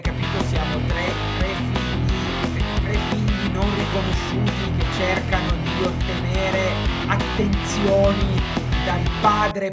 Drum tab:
CC |x-x-x-x-|x-x-x-x-|x-x-x-x-|x-x-x-x-|
SD |--o---o-|--o---o-|--o---o-|--o---o-|
BD |o--o-o--|o---o--o|oo-o-o--|o---o--o|

CC |x-x-x-x-|x-x-x-x-|x-x-x-x-|
SD |--o---o-|--o---o-|--o---o-|
BD |o--o-o--|o---o--o|oo-o-o--|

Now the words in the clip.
capito, siamo tre, tre figli, tre figli non riconosciuti che cercano di ottenere attenzioni dal padre